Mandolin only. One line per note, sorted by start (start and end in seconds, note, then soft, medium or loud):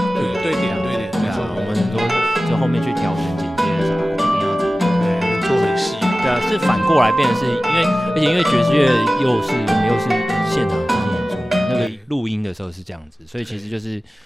0.00 0.31 B4 medium
0.35 0.52 A4 medium
0.52 0.95 C#5 medium
1.98 2.02 G#4 medium
2.09 2.35 A4 medium
2.36 3.34 G#4 medium
3.58 4.18 B4 medium
4.18 4.76 D5 medium
4.82 5.19 B4 medium
5.21 5.40 A4 medium
5.43 5.85 G4 medium
6.02 6.09 A4 medium
6.11 6.17 A4 medium
6.19 6.25 A4 medium
6.27 6.33 A4 medium
6.36 6.40 A4 medium
6.41 6.47 A4 medium
6.48 6.54 A4 medium
6.62 7.24 C5 medium
7.24 7.62 B4 medium
7.64 7.82 A4 medium
7.83 8.25 D#5 medium
8.26 8.31 B4 medium
8.39 8.46 E5 medium
8.45 8.84 D5 loud
8.87 9.07 C5 medium
9.07 9.48 B4 medium
9.48 9.54 A4 medium
9.68 10.07 G4 medium
10.10 10.28 F#4 medium
10.30 10.73 G4 medium
10.89 11.28 B4 medium
11.51 11.87 D#5 medium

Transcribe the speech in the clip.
对对点对点，对啊，我们很多就后面去调整剪接的时候啊，这边要怎么对？对，就做很细啊。对啊，是反过来变成是因为，而且因为爵士乐又是我们又是现场即兴演出嘛，那个录音的时候是这样子，所以其实就是